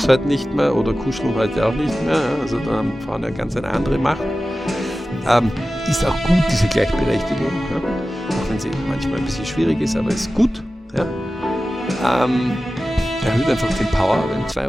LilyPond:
<<
  \new Staff \with { instrumentName = "Upright piano" } { \time 4/4 \key e \dorian \tempo 4 = 66 <g e' d''>8. <g e' b'>8 <g e' d''>8. <a g' cis''>2 | <g e' b'>8 <g e' d''>8 <g e' a' b'>2 r8 <fis e' a'>8~ | <fis e' a'>8 <fis e' b'>8 <fis e' a'>2 r4 | <g e' b'>8 <g e' a'>8 <g e' b'>2 r8 <g cis' a'>8 | }
  \new Staff \with { instrumentName = "Upright piano" } { \clef bass \time 4/4 \key e \dorian <e, b,>2 <a, e>2 | b,4. r2 cis8~ | cis4 r2. | b,4. r2 <a, e>8 | }
  \new Staff \with { instrumentName = "Cello" } { \time 4/4 \key e \dorian g8. a16 b4 cis'4. r8 | b2 e'2 | cis'8 b4 cis'8 b8 a4 r8 | b2 e'2 | }
  \new Staff \with { instrumentName = "Fingered electric bass" } { \clef bass \time 4/4 \key e \dorian r1 | e,4. b,,4 b,,4 fis,8~ | fis,8 r4 cis,4 fis,4 b,,8 | e,4. b,,4 b,,4 a,,8 | }
  \new DrumStaff \with { instrumentName = "Drums" } \drummode { \time 4/4 r4 r4 sn16 sn8 tommh16 toml8 tomfh16 tomfh16 | <cymc bd tomfh>4 sn8 tomfh8 <bd tomfh>8 bd16 tomfh16 sn4 | <bd tomfh>4 sn8 <bd tomfh>8 <bd tomfh>8. tomfh16 sn4 | <bd tomfh>4 sn8 tomfh8 <bd tomfh>8 bd16 tomfh16 sn4 | }
>>